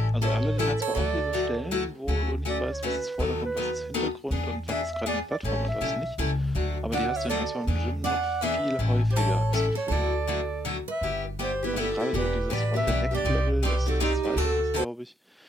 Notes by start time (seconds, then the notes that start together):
Already playing: A1
0.22 E3 G3 C#4 E4 A4 C#5
0.58 E3 G3 C#4 E4 A4
0.81 A4 C#5
0.95 D2 D3 F#3 A3 E4 F#4 A4 D5
1.33 D3 F#3 A3 E4 F#4
1.71 D3 F#3 A3 E4 F#4
2.07 D2 D3 F#3 A3 C#4 F#4
2.45 D3 F#3 A3 C#4 F#4 D5
2.72 C#5
2.83 D3 F#3 A3 C#4 F#4 B4
3.19 D#2 D#3 F#3 B3 D#4 A4
3.45 B4
3.57 D#3 F#3 B3 D#4 A4
3.94 D#3 F#3 B3 D#4 A4
4.31 E2 E3 B3 D4 G#4
4.68 E3 B3 D4 G#4 E5
4.93 E5
5.06 E3 B3 D4 G#4 D5
5.31 D5
5.43 A1 E3 G3 C#4 E4 A4 C#5
5.68 E5
5.80 B1 E3 G3 C#4 E4 A4
6.18 C#2 E3 G3 C#4 E4 A4
6.55 D2 D3 F#3 A3 D4 F#4
6.92 D3 F#3 A3 D4 F#4 D5 F#5
7.16 C#5 E5
7.29 D3 F#3 A3 D4 F#4 A4 D5
7.67 E2 E3 B3 D4 G#4
8.04 E3 B3 D4 G#4 D5 F#5
8.41 E3 B3 D4 G#4 B4 E5
8.79 A1 E3 G3 C#4 E4 A4
9.10 G4 C5
9.16 E3 G3 C#4 E4 A4 C#5
9.53 E3 G3 C#4 E4 A4
9.75 A4 C#5
9.88 D2 D3 F#3 A3 E4 F#4 A4 D5
10.27 D3 F#3 A3 E4 F#4
10.65 D3 F#3 A3 E4 F#4
10.88 B4 E5
11.01 G1 G3 B3 E4 G4
11.39 G3 B3 E4 G4 C5
11.63 B3 E4 G4 B4
11.76 G3 B3 E4 G4 A4
12.00 B3 E4 G4
12.13 E1 E3 B3 D4 G4
12.17 B4
12.50 A1 E3 B3 D4 G4 B4 D5
12.74 B3 D4 G4 B4 E5
12.87 B1 E3 B3 D4 G4
13.11 B3 D4 G4
13.15 D5
13.25 C2 C3 G3 C4 D#4 G4 D5
13.63 C3 G3 C4 D#4 G4 B4 D5
13.86 C4 D#4 F#4 G4 A4 D5
14.00 C3 G3 C4 D#4 G4 D5
14.23 C4 D#4 G4 D5
14.36 D2 D3 A3 C4 F#4 A4
14.40 A4
14.74 D3 A3 C4 F#4 A4 C5